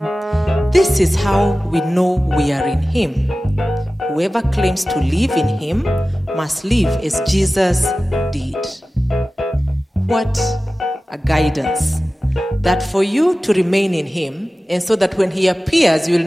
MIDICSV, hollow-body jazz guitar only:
0, 0, Header, 1, 3, 480
1, 0, Start_track
1, 0, Tempo, 566038
1, 1121, Time_signature, 4, 2, 24, 8
1, 10970, End_track
2, 0, Start_track
2, 0, Title_t, "Hollow-body jazz guitar"
2, 0, Program_c, 0, 26
2, 33, Note_on_c, 0, 77, 59
2, 43, Note_on_c, 0, 73, 56
2, 49, Note_on_c, 0, 68, 51
2, 141, Note_off_c, 0, 77, 0
2, 146, Note_off_c, 0, 73, 0
2, 149, Note_off_c, 0, 68, 0
2, 399, Note_on_c, 0, 68, 79
2, 407, Note_on_c, 0, 73, 88
2, 413, Note_on_c, 0, 77, 86
2, 508, Note_off_c, 0, 77, 0
2, 516, Note_off_c, 0, 73, 0
2, 569, Note_off_c, 0, 68, 0
2, 641, Note_on_c, 0, 68, 94
2, 650, Note_on_c, 0, 73, 86
2, 655, Note_on_c, 0, 77, 85
2, 773, Note_off_c, 0, 68, 0
2, 778, Note_off_c, 0, 73, 0
2, 781, Note_off_c, 0, 77, 0
2, 994, Note_on_c, 0, 80, 62
2, 1006, Note_on_c, 0, 73, 52
2, 1010, Note_on_c, 0, 68, 57
2, 1101, Note_off_c, 0, 80, 0
2, 1107, Note_off_c, 0, 73, 0
2, 1109, Note_off_c, 0, 68, 0
2, 1115, Note_on_c, 0, 70, 92
2, 1120, Note_on_c, 0, 72, 93
2, 1130, Note_on_c, 0, 78, 90
2, 1287, Note_off_c, 0, 70, 0
2, 1290, Note_off_c, 0, 72, 0
2, 1295, Note_off_c, 0, 78, 0
2, 1475, Note_on_c, 0, 78, 66
2, 1484, Note_on_c, 0, 72, 63
2, 1490, Note_on_c, 0, 70, 52
2, 1581, Note_off_c, 0, 78, 0
2, 1586, Note_off_c, 0, 72, 0
2, 1589, Note_off_c, 0, 70, 0
2, 1959, Note_on_c, 0, 78, 86
2, 1969, Note_on_c, 0, 72, 79
2, 1974, Note_on_c, 0, 70, 69
2, 2068, Note_off_c, 0, 70, 0
2, 2078, Note_off_c, 0, 72, 0
2, 2081, Note_off_c, 0, 78, 0
2, 2193, Note_on_c, 0, 78, 94
2, 2201, Note_on_c, 0, 72, 78
2, 2210, Note_on_c, 0, 70, 77
2, 2305, Note_off_c, 0, 70, 0
2, 2311, Note_off_c, 0, 72, 0
2, 2314, Note_off_c, 0, 78, 0
2, 2791, Note_on_c, 0, 70, 59
2, 2799, Note_on_c, 0, 72, 68
2, 2807, Note_on_c, 0, 80, 68
2, 2899, Note_off_c, 0, 70, 0
2, 2903, Note_off_c, 0, 72, 0
2, 2907, Note_off_c, 0, 80, 0
2, 3036, Note_on_c, 0, 70, 82
2, 3042, Note_on_c, 0, 72, 77
2, 3048, Note_on_c, 0, 78, 80
2, 3207, Note_off_c, 0, 70, 0
2, 3211, Note_off_c, 0, 72, 0
2, 3214, Note_off_c, 0, 78, 0
2, 3390, Note_on_c, 0, 78, 70
2, 3402, Note_on_c, 0, 72, 59
2, 3408, Note_on_c, 0, 70, 57
2, 3499, Note_off_c, 0, 78, 0
2, 3505, Note_off_c, 0, 72, 0
2, 3508, Note_off_c, 0, 70, 0
2, 3879, Note_on_c, 0, 78, 83
2, 3887, Note_on_c, 0, 72, 68
2, 3893, Note_on_c, 0, 70, 62
2, 3991, Note_off_c, 0, 70, 0
2, 3997, Note_off_c, 0, 72, 0
2, 4002, Note_off_c, 0, 78, 0
2, 4125, Note_on_c, 0, 78, 83
2, 4132, Note_on_c, 0, 72, 67
2, 4139, Note_on_c, 0, 70, 66
2, 4238, Note_off_c, 0, 70, 0
2, 4243, Note_off_c, 0, 72, 0
2, 4246, Note_off_c, 0, 78, 0
2, 4483, Note_on_c, 0, 70, 79
2, 4494, Note_on_c, 0, 72, 83
2, 4501, Note_on_c, 0, 78, 92
2, 4703, Note_off_c, 0, 70, 0
2, 4708, Note_off_c, 0, 72, 0
2, 4712, Note_off_c, 0, 78, 0
2, 4960, Note_on_c, 0, 68, 86
2, 4968, Note_on_c, 0, 71, 85
2, 4974, Note_on_c, 0, 76, 85
2, 5093, Note_off_c, 0, 68, 0
2, 5097, Note_off_c, 0, 71, 0
2, 5100, Note_off_c, 0, 76, 0
2, 5321, Note_on_c, 0, 76, 67
2, 5330, Note_on_c, 0, 71, 59
2, 5336, Note_on_c, 0, 68, 58
2, 5425, Note_off_c, 0, 76, 0
2, 5429, Note_off_c, 0, 71, 0
2, 5432, Note_off_c, 0, 68, 0
2, 5800, Note_on_c, 0, 76, 86
2, 5809, Note_on_c, 0, 71, 78
2, 5815, Note_on_c, 0, 68, 73
2, 5916, Note_off_c, 0, 68, 0
2, 5921, Note_off_c, 0, 71, 0
2, 5926, Note_off_c, 0, 76, 0
2, 6049, Note_on_c, 0, 76, 83
2, 6056, Note_on_c, 0, 71, 76
2, 6062, Note_on_c, 0, 68, 72
2, 6153, Note_off_c, 0, 68, 0
2, 6157, Note_off_c, 0, 71, 0
2, 6164, Note_off_c, 0, 76, 0
2, 6640, Note_on_c, 0, 68, 78
2, 6648, Note_on_c, 0, 71, 70
2, 6654, Note_on_c, 0, 78, 93
2, 6759, Note_off_c, 0, 78, 0
2, 6762, Note_off_c, 0, 71, 0
2, 6774, Note_off_c, 0, 68, 0
2, 6883, Note_on_c, 0, 68, 87
2, 6890, Note_on_c, 0, 71, 93
2, 6895, Note_on_c, 0, 76, 93
2, 7015, Note_off_c, 0, 68, 0
2, 7019, Note_off_c, 0, 71, 0
2, 7021, Note_off_c, 0, 76, 0
2, 7239, Note_on_c, 0, 76, 63
2, 7249, Note_on_c, 0, 71, 65
2, 7251, Note_on_c, 0, 68, 58
2, 7344, Note_off_c, 0, 76, 0
2, 7349, Note_off_c, 0, 71, 0
2, 7351, Note_off_c, 0, 68, 0
2, 7720, Note_on_c, 0, 76, 81
2, 7728, Note_on_c, 0, 71, 77
2, 7736, Note_on_c, 0, 68, 64
2, 7828, Note_off_c, 0, 68, 0
2, 7834, Note_off_c, 0, 71, 0
2, 7841, Note_off_c, 0, 76, 0
2, 7956, Note_on_c, 0, 76, 86
2, 7964, Note_on_c, 0, 71, 86
2, 7972, Note_on_c, 0, 68, 72
2, 8066, Note_off_c, 0, 68, 0
2, 8073, Note_off_c, 0, 71, 0
2, 8079, Note_off_c, 0, 76, 0
2, 8554, Note_on_c, 0, 68, 71
2, 8563, Note_on_c, 0, 71, 74
2, 8570, Note_on_c, 0, 78, 81
2, 8671, Note_off_c, 0, 78, 0
2, 8676, Note_off_c, 0, 71, 0
2, 8692, Note_off_c, 0, 68, 0
2, 8795, Note_on_c, 0, 70, 77
2, 8800, Note_on_c, 0, 72, 73
2, 8808, Note_on_c, 0, 78, 73
2, 8932, Note_off_c, 0, 70, 0
2, 8935, Note_off_c, 0, 72, 0
2, 8939, Note_off_c, 0, 78, 0
2, 9158, Note_on_c, 0, 78, 74
2, 9168, Note_on_c, 0, 72, 67
2, 9172, Note_on_c, 0, 70, 58
2, 9265, Note_off_c, 0, 78, 0
2, 9270, Note_off_c, 0, 72, 0
2, 9272, Note_off_c, 0, 70, 0
2, 9634, Note_on_c, 0, 78, 79
2, 9643, Note_on_c, 0, 72, 74
2, 9650, Note_on_c, 0, 70, 70
2, 9743, Note_off_c, 0, 70, 0
2, 9751, Note_off_c, 0, 72, 0
2, 9754, Note_off_c, 0, 78, 0
2, 9873, Note_on_c, 0, 78, 90
2, 9885, Note_on_c, 0, 72, 83
2, 9889, Note_on_c, 0, 70, 76
2, 9986, Note_off_c, 0, 70, 0
2, 9990, Note_off_c, 0, 72, 0
2, 9995, Note_off_c, 0, 78, 0
2, 10481, Note_on_c, 0, 70, 83
2, 10490, Note_on_c, 0, 72, 84
2, 10495, Note_on_c, 0, 80, 95
2, 10602, Note_off_c, 0, 72, 0
2, 10602, Note_off_c, 0, 80, 0
2, 10616, Note_off_c, 0, 70, 0
2, 10720, Note_on_c, 0, 70, 69
2, 10730, Note_on_c, 0, 72, 77
2, 10738, Note_on_c, 0, 78, 87
2, 10856, Note_off_c, 0, 70, 0
2, 10861, Note_off_c, 0, 72, 0
2, 10865, Note_off_c, 0, 78, 0
2, 10970, End_track
3, 0, Start_track
3, 0, Title_t, "Muted hollow-body jazz guitar strokes"
3, 278, Note_on_c, 9, 29, 54
3, 362, Note_off_c, 9, 29, 0
3, 518, Note_on_c, 9, 29, 53
3, 603, Note_off_c, 9, 29, 0
3, 880, Note_on_c, 9, 29, 39
3, 965, Note_off_c, 9, 29, 0
3, 1359, Note_on_c, 9, 29, 43
3, 1444, Note_off_c, 9, 29, 0
3, 1599, Note_on_c, 9, 29, 43
3, 1684, Note_off_c, 9, 29, 0
3, 1721, Note_on_c, 9, 29, 37
3, 1806, Note_off_c, 9, 29, 0
3, 2078, Note_on_c, 9, 29, 35
3, 2163, Note_off_c, 9, 29, 0
3, 2315, Note_on_c, 9, 29, 48
3, 2400, Note_off_c, 9, 29, 0
3, 2434, Note_on_c, 9, 29, 41
3, 2519, Note_off_c, 9, 29, 0
3, 2551, Note_on_c, 9, 29, 38
3, 2636, Note_off_c, 9, 29, 0
3, 2921, Note_on_c, 9, 29, 44
3, 3006, Note_off_c, 9, 29, 0
3, 3276, Note_on_c, 9, 29, 36
3, 3361, Note_off_c, 9, 29, 0
3, 3519, Note_on_c, 9, 29, 39
3, 3604, Note_off_c, 9, 29, 0
3, 3637, Note_on_c, 9, 29, 46
3, 3722, Note_off_c, 9, 29, 0
3, 4001, Note_on_c, 9, 29, 41
3, 4086, Note_off_c, 9, 29, 0
3, 4248, Note_on_c, 9, 29, 40
3, 4333, Note_off_c, 9, 29, 0
3, 4369, Note_on_c, 9, 29, 54
3, 4454, Note_off_c, 9, 29, 0
3, 4727, Note_on_c, 9, 29, 39
3, 4812, Note_off_c, 9, 29, 0
3, 4850, Note_on_c, 9, 29, 44
3, 4935, Note_off_c, 9, 29, 0
3, 5203, Note_on_c, 9, 29, 38
3, 5287, Note_off_c, 9, 29, 0
3, 5445, Note_on_c, 9, 29, 40
3, 5530, Note_off_c, 9, 29, 0
3, 5565, Note_on_c, 9, 29, 45
3, 5649, Note_off_c, 9, 29, 0
3, 5926, Note_on_c, 9, 29, 35
3, 6011, Note_off_c, 9, 29, 0
3, 6163, Note_on_c, 9, 29, 44
3, 6248, Note_off_c, 9, 29, 0
3, 6288, Note_on_c, 9, 29, 49
3, 6373, Note_off_c, 9, 29, 0
3, 6522, Note_on_c, 9, 29, 42
3, 6607, Note_off_c, 9, 29, 0
3, 6762, Note_on_c, 9, 29, 43
3, 6847, Note_off_c, 9, 29, 0
3, 7122, Note_on_c, 9, 29, 39
3, 7207, Note_off_c, 9, 29, 0
3, 7362, Note_on_c, 9, 29, 43
3, 7447, Note_off_c, 9, 29, 0
3, 7483, Note_on_c, 9, 29, 41
3, 7568, Note_off_c, 9, 29, 0
3, 7838, Note_on_c, 9, 29, 31
3, 7923, Note_off_c, 9, 29, 0
3, 8076, Note_on_c, 9, 29, 33
3, 8161, Note_off_c, 9, 29, 0
3, 8206, Note_on_c, 9, 29, 41
3, 8291, Note_off_c, 9, 29, 0
3, 8446, Note_on_c, 9, 29, 38
3, 8531, Note_off_c, 9, 29, 0
3, 8675, Note_on_c, 9, 29, 45
3, 8760, Note_off_c, 9, 29, 0
3, 9046, Note_on_c, 9, 29, 38
3, 9131, Note_off_c, 9, 29, 0
3, 9283, Note_on_c, 9, 29, 49
3, 9367, Note_off_c, 9, 29, 0
3, 9397, Note_on_c, 9, 29, 46
3, 9481, Note_off_c, 9, 29, 0
3, 9754, Note_on_c, 9, 29, 39
3, 9838, Note_off_c, 9, 29, 0
3, 9997, Note_on_c, 9, 29, 41
3, 10081, Note_off_c, 9, 29, 0
3, 10117, Note_on_c, 9, 29, 55
3, 10201, Note_off_c, 9, 29, 0
3, 10362, Note_on_c, 9, 29, 45
3, 10447, Note_off_c, 9, 29, 0
3, 10605, Note_on_c, 9, 29, 39
3, 10690, Note_off_c, 9, 29, 0
3, 10970, End_track
0, 0, End_of_file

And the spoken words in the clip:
This is how we know we are in Him. Whoever claims to live in Him must live as Jesus did. What a guidance! That for you to remain in Him, and so that when He appears, you will